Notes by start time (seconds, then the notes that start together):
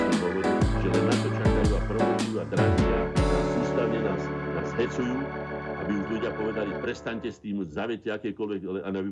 Already playing: E2 E3 G#4 B4 E5
0.09 G#4 B4 D5, snare, clap, ride, tambourine
0.44 G#3 B3 D4 E4 F#4, ride, tambourine
0.59 A1 A2 G3 C#4 E4 G4 C#5, kick, ride
0.63 tambourine
0.93 G3 A3 C#4 E4 A4, clap, ride, tambourine
1.12 snare, clap, ride, tambourine
1.43 A2 G3 A3 C#4 E4 A4, kick, ride, tambourine
1.55 snare
1.64 kick, ride, tambourine
1.99 G3 A3 C#4 E4 F#4, ride, tambourine
2.19 snare, clap, ride, tambourine
2.57 G3 A3 C#4 E4 F#4, mid tom, ride, tambourine
2.67 floor tom
2.77 D2 D3 F#3 A3 C#4 D4 F#4 C#5, kick, snare, clap
2.81 A4
3.15 D2 F#3 C#4 D4, kick, clap, crash
3.20 A4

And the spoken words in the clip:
som hovoril, že len na to čakajú a provokujú a draždia, nás sústavne nás, nás hecujú, aby už ľudia povedali, prestaňte s tým, zavete akékoľvek, aby